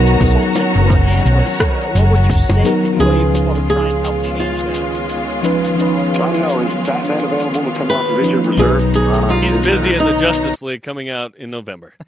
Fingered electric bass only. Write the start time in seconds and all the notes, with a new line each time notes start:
Already playing: B1
0.20 B1
0.75 F#1
1.25 B1
1.95 F#1
2.50 F#1
2.99 C#2
8.58 B1